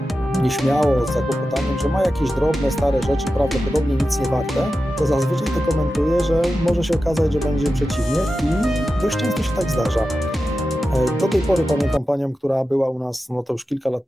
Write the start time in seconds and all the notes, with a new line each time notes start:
Already playing: C3 D#3
0.10 C2 G3 D4 G4 D#5, kick, closed hi-hat
0.34 C2 G4, closed hi-hat
0.58 C2 D4 D5, snare, closed hi-hat
0.83 C2 C4, kick, closed hi-hat
1.07 C2 D#3 C5, closed hi-hat
1.32 C3 D#5, closed hi-hat
1.56 C2 G4 C5, snare, closed hi-hat
1.80 C2 D4, closed hi-hat
2.05 G1 D3 A#3 G4 A#4 D5, kick, closed hi-hat
2.29 G1 G4 A#4, closed hi-hat
2.53 G1 A#3, snare, closed hi-hat
2.78 G1 G3 G#4, kick, closed hi-hat
3.02 G1 D3 G4, kick, closed hi-hat
3.27 G2 D5, kick, closed hi-hat
3.51 G1 G4, snare, closed hi-hat
3.75 C2 C3 D#3 D4, closed hi-hat
4.00 G4 D#5, kick, closed hi-hat
4.24 C2 G4, closed hi-hat
4.49 C2 D4 D5, snare, closed hi-hat
4.73 C2 C4, kick, closed hi-hat
4.97 C2 D#3 C5, closed hi-hat
5.22 C3 D#5, closed hi-hat
5.46 C2 G4 C5, snare, closed hi-hat
5.71 C2 D4, closed hi-hat
5.95 G#1 G#3 D#4 C5 D#5, kick, closed hi-hat
6.19 G#1 G#4, closed hi-hat
6.44 G#1 C4, snare, closed hi-hat
6.68 G#1 G#3, kick, closed hi-hat
6.93 G1 D3 G3 C4 G4, kick, closed hi-hat
7.17 G2 D5, kick, closed hi-hat
7.41 G1 G4, closed hi-hat, high tom
7.66 G1 C4, closed hi-hat, mid tom
7.78 floor tom
7.90 G#1 C3 D#3 G#3 D#4 G#4 C5 D#5, kick, closed hi-hat, crash
8.02 closed hi-hat
8.15 G#1, closed hi-hat
8.27 F5, closed hi-hat
8.39 G#1, kick, snare, closed hi-hat
8.52 closed hi-hat
8.63 G#1 D#5, closed hi-hat
8.76 closed hi-hat
8.88 G#1, kick, closed hi-hat
9.00 closed hi-hat
9.12 G#2 C5, closed hi-hat
9.24 closed hi-hat
9.37 G#1, kick, snare, closed hi-hat
9.49 closed hi-hat
9.61 G#1 D#5, closed hi-hat
9.73 closed hi-hat
9.85 D#2 G3 A#3 D#4 G4 A#4 C5 D5, kick, closed hi-hat
9.98 closed hi-hat
10.10 D#2, closed hi-hat
10.22 closed hi-hat
10.34 D#2 C5, kick, snare, closed hi-hat
10.47 closed hi-hat
10.58 D#2, closed hi-hat
10.71 closed hi-hat
10.83 D#2 A#4, kick, closed hi-hat
10.95 closed hi-hat
11.07 D#3, closed hi-hat
11.20 closed hi-hat
11.32 D#2, kick, snare, closed hi-hat
11.44 closed hi-hat
11.56 D#2, closed hi-hat
11.69 closed hi-hat
11.80 A#1 D#3 F3 D#4 F4 A#4 D#5, kick, closed hi-hat
11.93 closed hi-hat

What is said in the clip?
nieśmiało, z zakłopotaniem, że ma jakieś drobne, stare rzeczy, prawdopodobnie nic nie warte, to zazwyczaj to komentuje, że może się okazać, że będzie przeciwnie i dość często się tak zdarza. E, do tej pory pamiętam panią, która była u nas, no to już kilka lat